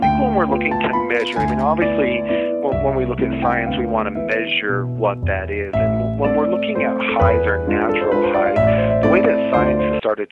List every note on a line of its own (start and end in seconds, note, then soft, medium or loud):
0.02 0.47 D2 medium
0.02 0.71 G5 loud
0.49 0.90 B3 soft
0.49 0.90 F4 medium
0.71 0.94 A5 medium
0.93 1.33 B3 medium
0.93 1.33 F4 medium
0.93 1.37 B5 medium
1.36 1.81 D2 medium
1.36 1.81 G#5 loud
1.82 2.25 B3 soft
1.82 2.26 E4 medium
1.82 2.27 D5 medium
2.29 2.69 B3 medium
2.29 2.69 E4 medium
2.29 2.73 D5 medium
2.72 3.16 C2 medium
2.72 3.42 E5 medium
3.18 3.63 A3 soft
3.18 3.63 C4 soft
3.18 3.63 E4 soft
3.42 3.67 G5 medium
3.66 4.15 D2 soft
3.66 4.12 B3 soft
3.66 4.13 B4 soft
3.66 4.16 F5 medium
4.15 4.53 E3 soft
4.15 4.58 B3 soft
4.15 4.58 B4 soft
4.15 5.48 E5 medium
4.69 5.07 B2 soft
5.22 5.58 E2 soft
5.73 6.24 A1 medium
5.73 6.25 E5 loud
6.24 6.72 A3 medium
6.24 6.72 C4 soft
6.24 6.72 A4 medium
6.24 6.75 D5 medium
6.75 7.17 A3 soft
6.75 7.17 C4 soft
6.75 7.07 A4 soft
6.75 7.09 C5 medium
7.09 7.20 A4 medium
7.20 7.65 E2 medium
7.20 7.90 B4 loud
7.67 8.09 G#3 medium
7.67 8.10 D4 medium
7.67 8.10 F4 medium
7.89 8.01 A4 medium
8.01 8.13 C5 medium
8.12 8.53 G#3 soft
8.12 8.53 D4 medium
8.12 8.53 F4 medium
8.12 8.23 B4 loud
8.24 8.35 C5 medium
8.34 8.46 D5 medium
8.46 8.57 F5 medium
8.56 9.03 A1 medium
8.56 8.68 E5 loud
8.67 8.79 D5 medium
8.78 8.91 C5 medium
8.90 9.04 E5 medium
9.03 9.51 A3 medium
9.03 9.51 C4 medium
9.03 9.52 E4 medium
9.03 9.55 D5 loud
9.53 9.99 D2 medium
9.53 9.99 A3 soft
9.53 9.99 D4 soft
9.53 9.99 F4 soft
9.53 9.67 C5 loud
9.66 9.80 D5 medium
9.79 9.93 C5 medium
9.93 9.99 A4 medium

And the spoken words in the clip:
think when we're looking to measure, I mean, obviously, when, when we look at science, we want to measure what that is. And when we're looking at highs or natural highs, the way that science has started